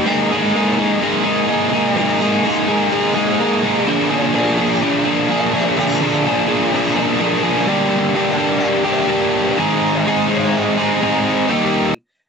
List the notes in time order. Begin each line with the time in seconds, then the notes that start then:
0.05 G#3 A#3 D#4 G#4
0.31 A#3 D#4 G#4
0.54 G#3 A#3 D#4 G#4
0.78 A#3 D#4 G#4
1.01 G#3 A#3 D#4 G#4
1.24 A#3 D#4 G#4
1.48 G#3 A#3 D#4 G#4
1.73 A#3 D#4 G#4
1.96 G#3 A#3 D#4 G#4
2.21 A#3 D#4 G#4
2.45 G#3 A#3 D#4 G#4
2.68 A#3 D#4 G#4
2.92 G#3 A#3 D#4 G#4
3.15 A#3 D#4 G#4
3.39 G#3 A#3 D#4 G#4
3.63 A#3 D#4 G#4
3.86 A#2 D3 F3 A#3 D4 G#4
4.10 F3 A#3 D4 G#4
4.32 F3 A#3 D4 G#4
4.58 F3 A#3 D4 G#4
4.81 A#2 D3 F3 A#3 D4 G#4
5.05 F3 A#3 D4 G#4
5.28 F3 A#3 D4 G#4
5.53 F3 A#3 D4 G#4
5.77 A#2 D3 F3 A#3 D4 G#4
6.01 F3 A#3 D4 G#4
6.24 F3 A#3 D4 G#4
6.47 F3 A#3 D4 G#4
6.73 A#2 D3 F3 A#3 D4 G#4
6.96 F3 A#3 D4 G#4
7.19 F3 A#3 D4 G#4
7.43 F3 A#3 D4 G#4
7.66 G2 D3 G3 A#3 D4 G4
8.14 G2 D3 G3 A#3 D4 G4
8.37 G3 A#3 D4 G4
8.85 G3 A#3 D4 G4
9.08 G3 A#3 D4 G4
9.57 G#2 D#3 G#3 C4 D#4 G#4
10.07 G#2 D#3 G#3 C4 D#4 G#4
10.28 G#3 C4 D#4 G#4
10.77 G#3 C4 D#4 G#4
11.01 G#3 C4 D#4 G#4
11.48 D#3 G3 A#3 D#4 G4